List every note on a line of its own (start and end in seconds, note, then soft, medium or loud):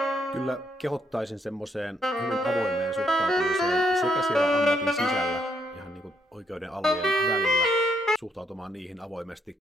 0.00 0.52 C#4 medium
2.02 2.14 C4 medium
2.12 2.30 A#3 medium
2.31 2.42 C4 medium
2.45 2.91 C#4 loud
2.96 3.06 C#4 medium
3.08 3.30 E4 loud
3.28 3.42 F#4 medium
3.40 3.58 G4 medium
3.59 4.04 F#4 loud
4.03 4.32 E4 medium
4.35 4.62 D4 medium
4.66 4.74 D4 medium
4.87 4.91 D4 medium
4.98 5.54 C4 medium
6.84 6.92 D#4 medium
7.04 7.46 G4 loud
7.45 7.66 C5 loud
7.65 7.95 A#4 loud
8.08 8.16 A4 loud